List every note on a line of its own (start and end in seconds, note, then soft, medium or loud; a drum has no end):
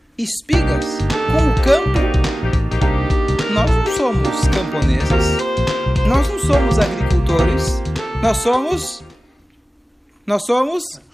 0.53 0.76 C2 loud
0.53 1.51 A#3 medium
0.53 0.80 A#3 medium
0.53 0.80 C4 medium
0.53 1.51 D4 medium
0.53 0.80 D#4 medium
0.53 1.52 D#4 medium
0.53 0.80 G4 loud
0.53 1.52 G4 loud
0.53 kick loud
0.53 closed hi-hat medium
0.82 closed hi-hat medium
1.00 1.08 G1 medium
1.00 closed hi-hat medium
1.10 1.64 A4 loud
1.10 muted fingered electric bass stroke soft
1.10 snare loud
1.10 clap medium
1.10 closed hi-hat medium
1.29 1.51 A#1 medium
1.39 kick medium
1.39 closed hi-hat medium
1.57 1.68 A#3 medium
1.57 1.68 C4 medium
1.57 1.68 D#4 medium
1.57 1.68 G4 medium
1.57 kick medium
1.57 closed hi-hat medium
1.67 1.97 G4 loud
1.67 muted fingered electric bass stroke soft
1.67 closed hi-hat medium
1.86 1.94 C2 medium
1.95 2.71 A#3 medium
1.95 2.14 A#3 medium
1.95 2.14 C4 medium
1.95 2.14 D#4 medium
1.95 2.72 D#4 medium
1.95 2.53 D#4 medium
1.95 2.04 F#4 medium
1.95 2.15 G4 medium
1.95 2.71 D5 medium
1.95 kick loud
1.95 closed hi-hat medium
2.03 2.75 G4 medium
2.14 2.22 C2 loud
2.14 kick medium
2.14 closed hi-hat soft
2.24 snare loud
2.24 clap medium
2.24 closed hi-hat medium
2.42 2.51 A#1 medium
2.42 2.53 A#3 medium
2.42 2.53 C4 medium
2.42 2.54 D#4 medium
2.42 2.54 G4 medium
2.53 2.68 A1 medium
2.53 kick loud
2.53 closed hi-hat medium
2.71 2.80 A#1 medium
2.71 2.80 A#3 medium
2.71 2.80 C4 medium
2.71 2.80 D#4 medium
2.71 2.80 G4 medium
2.71 closed hi-hat soft
2.81 3.04 C2 medium
2.81 3.08 A#3 medium
2.81 3.80 A#3 medium
2.81 3.08 C4 medium
2.81 3.80 D4 medium
2.81 3.08 D#4 medium
2.81 3.80 D#4 medium
2.81 3.08 G4 medium
2.81 3.80 G4 medium
2.81 3.42 G4 loud
2.81 kick loud
2.81 closed hi-hat medium
3.10 kick loud
3.10 closed hi-hat medium
3.28 3.37 C2 medium
3.28 closed hi-hat medium
3.39 3.67 A#4 loud
3.39 snare loud
3.39 clap medium
3.39 closed hi-hat medium
3.57 3.80 A#1 loud
3.67 3.88 A4 loud
3.67 kick medium
3.67 closed hi-hat medium
3.85 3.96 A#3 medium
3.85 3.96 C4 medium
3.85 3.96 D#4 medium
3.85 3.96 G4 medium
3.85 4.82 G4 medium
3.85 closed hi-hat medium
3.96 muted fingered electric bass stroke soft
3.96 closed hi-hat medium
4.15 4.23 C2 medium
4.24 5.00 A#3 medium
4.24 5.00 D4 medium
4.24 5.00 D#4 medium
4.24 5.01 G4 medium
4.24 closed hi-hat medium
4.42 4.51 C2 medium
4.42 4.53 A#3 medium
4.42 4.53 C4 medium
4.42 4.53 D#4 medium
4.42 4.54 G4 medium
4.42 kick medium
4.42 closed hi-hat medium
4.53 snare loud
4.53 clap medium
4.53 closed hi-hat medium
4.71 4.82 A#3 medium
4.71 4.82 C4 medium
4.71 4.82 D#4 medium
4.71 4.82 G4 medium
4.82 4.96 D#2 medium
4.82 kick medium
4.82 closed hi-hat medium
5.00 5.08 D2 medium
5.00 5.09 A#3 medium
5.00 5.09 C4 medium
5.00 5.09 D#4 medium
5.00 5.09 G4 medium
5.00 closed hi-hat medium
5.10 5.33 D#2 loud
5.10 5.37 A#3 medium
5.10 6.09 A#3 medium
5.10 5.37 C4 medium
5.10 6.09 C4 medium
5.10 5.37 D#4 medium
5.10 6.09 F4 medium
5.10 5.19 F#4 medium
5.10 5.37 G4 loud
5.10 5.40 A#4 loud
5.10 kick loud
5.10 closed hi-hat medium
5.18 6.12 G4 medium
5.39 5.96 C5 loud
5.39 closed hi-hat medium
5.57 5.66 A#1 medium
5.57 closed hi-hat medium
5.67 muted fingered electric bass stroke medium
5.67 snare loud
5.67 clap medium
5.67 closed hi-hat medium
5.86 6.08 C2 medium
5.96 6.17 C5 loud
5.96 kick medium
5.96 closed hi-hat medium
6.14 6.25 A#3 medium
6.14 6.25 C4 medium
6.14 6.25 D#4 medium
6.14 6.25 G4 medium
6.14 7.11 G4 medium
6.14 kick medium
6.14 closed hi-hat medium
6.25 muted fingered electric bass stroke soft
6.25 closed hi-hat medium
6.43 6.51 D#2 medium
6.53 7.29 A#3 medium
6.53 6.72 A#3 medium
6.53 6.72 C4 medium
6.53 7.29 C4 medium
6.53 6.72 D#4 medium
6.53 7.29 F4 medium
6.53 6.72 G4 medium
6.53 7.29 G4 medium
6.53 kick loud
6.53 closed hi-hat medium
6.71 6.80 D#2 medium
6.71 kick medium
6.71 closed hi-hat soft
6.82 snare loud
6.82 clap medium
6.82 closed hi-hat medium
7.00 7.08 C2 medium
7.00 7.11 A#3 medium
7.00 7.11 C4 medium
7.00 7.11 D#4 medium
7.00 7.11 G4 medium
7.11 7.25 C2 medium
7.11 kick loud
7.11 closed hi-hat medium
7.28 7.37 D2 loud
7.28 7.38 A#3 medium
7.28 7.38 C4 medium
7.28 7.38 D#4 medium
7.28 7.38 G4 medium
7.28 closed hi-hat soft
7.39 7.61 D#2 loud
7.39 8.37 A#3 medium
7.39 7.66 A#3 medium
7.39 7.66 C4 medium
7.39 8.37 C4 medium
7.39 7.66 D#4 medium
7.39 8.37 F4 medium
7.39 7.66 G4 loud
7.39 8.38 G4 medium
7.39 kick loud
7.39 closed hi-hat medium
7.67 kick medium
7.67 closed hi-hat medium
7.85 7.94 D#2 medium
7.85 closed hi-hat medium
7.96 8.56 A4 loud
7.96 muted fingered electric bass stroke soft
7.96 snare loud
7.96 clap medium
7.96 closed hi-hat medium
8.15 8.37 C2 medium
8.25 kick medium
8.25 snare medium
8.25 closed hi-hat medium
8.43 8.54 A#3 medium
8.43 8.54 C4 medium
8.43 8.54 D#4 medium
8.43 8.54 G4 medium
8.43 closed hi-hat medium
8.53 9.01 G4 loud
8.53 muted fingered electric bass stroke soft
8.53 closed hi-hat medium
8.72 8.80 D#2 medium
8.81 9.57 A#3 medium
8.81 9.57 C4 medium
8.81 9.58 F4 medium
8.81 9.58 G4 medium
8.81 closed hi-hat medium
9.00 9.08 D#2 medium
9.00 9.11 A#3 medium
9.00 9.11 C4 medium
9.00 9.11 D#4 medium
9.00 9.14 F4 medium
9.00 9.11 G4 medium
9.00 snare medium
9.00 closed hi-hat medium
9.10 9.58 D#4 medium
9.10 snare loud
9.10 clap medium
9.10 closed hi-hat medium
9.29 9.39 A#3 medium
9.29 9.39 C4 medium
9.29 9.39 D#4 medium
9.29 9.39 G4 medium
9.39 9.53 F2 medium
9.39 closed hi-hat medium
9.57 9.65 D2 medium
9.57 9.68 A#3 medium
9.57 9.68 C4 medium
9.57 9.68 D#4 medium
9.57 9.68 G4 medium
9.57 closed hi-hat soft